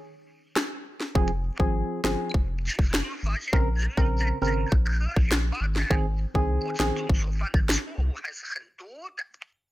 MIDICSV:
0, 0, Header, 1, 4, 480
1, 0, Start_track
1, 0, Key_signature, -4, "minor"
1, 0, Tempo, 594059
1, 932, Time_signature, 4, 2, 24, 8
1, 6639, End_track
2, 0, Start_track
2, 0, Title_t, "Synth stab"
2, 0, Program_c, 0, 62
2, 929, Note_on_c, 0, 53, 93
2, 932, Note_on_c, 0, 60, 82
2, 935, Note_on_c, 0, 68, 100
2, 1055, Note_off_c, 0, 53, 0
2, 1056, Note_off_c, 0, 60, 0
2, 1058, Note_off_c, 0, 68, 0
2, 1287, Note_on_c, 0, 53, 80
2, 1290, Note_on_c, 0, 60, 70
2, 1292, Note_on_c, 0, 68, 85
2, 1621, Note_off_c, 0, 53, 0
2, 1623, Note_off_c, 0, 60, 0
2, 1624, Note_off_c, 0, 68, 0
2, 1648, Note_on_c, 0, 53, 80
2, 1651, Note_on_c, 0, 60, 68
2, 1652, Note_on_c, 0, 68, 82
2, 1871, Note_off_c, 0, 53, 0
2, 1872, Note_off_c, 0, 60, 0
2, 1873, Note_off_c, 0, 68, 0
2, 2849, Note_on_c, 0, 49, 93
2, 2852, Note_on_c, 0, 60, 80
2, 2855, Note_on_c, 0, 70, 102
2, 2975, Note_off_c, 0, 49, 0
2, 2976, Note_off_c, 0, 60, 0
2, 2978, Note_off_c, 0, 70, 0
2, 3210, Note_on_c, 0, 49, 80
2, 3212, Note_on_c, 0, 60, 73
2, 3213, Note_on_c, 0, 70, 89
2, 3543, Note_off_c, 0, 49, 0
2, 3543, Note_off_c, 0, 60, 0
2, 3544, Note_off_c, 0, 70, 0
2, 3568, Note_on_c, 0, 49, 76
2, 3570, Note_on_c, 0, 60, 70
2, 3573, Note_on_c, 0, 70, 83
2, 3791, Note_off_c, 0, 49, 0
2, 3792, Note_off_c, 0, 60, 0
2, 3793, Note_off_c, 0, 70, 0
2, 4768, Note_on_c, 0, 51, 90
2, 4772, Note_on_c, 0, 60, 85
2, 4773, Note_on_c, 0, 68, 99
2, 4894, Note_off_c, 0, 51, 0
2, 4896, Note_off_c, 0, 60, 0
2, 4897, Note_off_c, 0, 68, 0
2, 5126, Note_on_c, 0, 51, 77
2, 5130, Note_on_c, 0, 60, 74
2, 5132, Note_on_c, 0, 68, 90
2, 5460, Note_off_c, 0, 51, 0
2, 5462, Note_off_c, 0, 60, 0
2, 5463, Note_off_c, 0, 68, 0
2, 5490, Note_on_c, 0, 51, 75
2, 5491, Note_on_c, 0, 60, 71
2, 5494, Note_on_c, 0, 68, 85
2, 5712, Note_off_c, 0, 51, 0
2, 5712, Note_off_c, 0, 60, 0
2, 5714, Note_off_c, 0, 68, 0
2, 6639, End_track
3, 0, Start_track
3, 0, Title_t, "Analog synth bass"
3, 0, Program_c, 1, 38
3, 931, Note_on_c, 1, 29, 109
3, 1215, Note_off_c, 1, 29, 0
3, 1290, Note_on_c, 1, 32, 93
3, 1480, Note_off_c, 1, 32, 0
3, 1651, Note_on_c, 1, 31, 93
3, 1746, Note_off_c, 1, 31, 0
3, 1893, Note_on_c, 1, 29, 101
3, 2176, Note_off_c, 1, 29, 0
3, 2252, Note_on_c, 1, 29, 86
3, 2441, Note_off_c, 1, 29, 0
3, 2611, Note_on_c, 1, 32, 87
3, 2706, Note_off_c, 1, 32, 0
3, 2852, Note_on_c, 1, 34, 108
3, 3136, Note_off_c, 1, 34, 0
3, 3211, Note_on_c, 1, 34, 101
3, 3495, Note_off_c, 1, 34, 0
3, 3572, Note_on_c, 1, 32, 93
3, 3761, Note_off_c, 1, 32, 0
3, 3814, Note_on_c, 1, 34, 109
3, 4097, Note_off_c, 1, 34, 0
3, 4173, Note_on_c, 1, 34, 89
3, 4456, Note_off_c, 1, 34, 0
3, 4532, Note_on_c, 1, 32, 91
3, 4721, Note_off_c, 1, 32, 0
3, 4772, Note_on_c, 1, 32, 111
3, 5056, Note_off_c, 1, 32, 0
3, 5131, Note_on_c, 1, 36, 93
3, 5320, Note_off_c, 1, 36, 0
3, 5492, Note_on_c, 1, 34, 84
3, 5587, Note_off_c, 1, 34, 0
3, 5732, Note_on_c, 1, 32, 99
3, 6016, Note_off_c, 1, 32, 0
3, 6092, Note_on_c, 1, 32, 88
3, 6281, Note_off_c, 1, 32, 0
3, 6449, Note_on_c, 1, 36, 92
3, 6545, Note_off_c, 1, 36, 0
3, 6639, End_track
4, 0, Start_track
4, 0, Title_t, "Drums"
4, 454, Note_on_c, 9, 37, 100
4, 454, Note_on_c, 9, 38, 116
4, 461, Note_on_c, 9, 26, 97
4, 535, Note_off_c, 9, 37, 0
4, 535, Note_off_c, 9, 38, 0
4, 542, Note_off_c, 9, 26, 0
4, 811, Note_on_c, 9, 38, 60
4, 892, Note_off_c, 9, 38, 0
4, 932, Note_on_c, 9, 36, 102
4, 1012, Note_off_c, 9, 36, 0
4, 1291, Note_on_c, 9, 36, 78
4, 1371, Note_off_c, 9, 36, 0
4, 1653, Note_on_c, 9, 38, 107
4, 1660, Note_on_c, 9, 26, 84
4, 1734, Note_off_c, 9, 38, 0
4, 1741, Note_off_c, 9, 26, 0
4, 1893, Note_on_c, 9, 36, 89
4, 1973, Note_off_c, 9, 36, 0
4, 2252, Note_on_c, 9, 36, 92
4, 2333, Note_off_c, 9, 36, 0
4, 2373, Note_on_c, 9, 38, 122
4, 2380, Note_on_c, 9, 26, 96
4, 2454, Note_off_c, 9, 38, 0
4, 2461, Note_off_c, 9, 26, 0
4, 2852, Note_on_c, 9, 36, 110
4, 2933, Note_off_c, 9, 36, 0
4, 3211, Note_on_c, 9, 36, 79
4, 3292, Note_off_c, 9, 36, 0
4, 3813, Note_on_c, 9, 36, 93
4, 3894, Note_off_c, 9, 36, 0
4, 4173, Note_on_c, 9, 36, 90
4, 4254, Note_off_c, 9, 36, 0
4, 4294, Note_on_c, 9, 38, 122
4, 4301, Note_on_c, 9, 26, 96
4, 4375, Note_off_c, 9, 38, 0
4, 4382, Note_off_c, 9, 26, 0
4, 4652, Note_on_c, 9, 38, 61
4, 4733, Note_off_c, 9, 38, 0
4, 4772, Note_on_c, 9, 36, 109
4, 4853, Note_off_c, 9, 36, 0
4, 5131, Note_on_c, 9, 36, 77
4, 5212, Note_off_c, 9, 36, 0
4, 5493, Note_on_c, 9, 38, 107
4, 5500, Note_on_c, 9, 26, 88
4, 5574, Note_off_c, 9, 38, 0
4, 5580, Note_off_c, 9, 26, 0
4, 5732, Note_on_c, 9, 36, 94
4, 5813, Note_off_c, 9, 36, 0
4, 6092, Note_on_c, 9, 36, 99
4, 6173, Note_off_c, 9, 36, 0
4, 6214, Note_on_c, 9, 38, 125
4, 6221, Note_on_c, 9, 26, 99
4, 6295, Note_off_c, 9, 38, 0
4, 6302, Note_off_c, 9, 26, 0
4, 6639, End_track
0, 0, End_of_file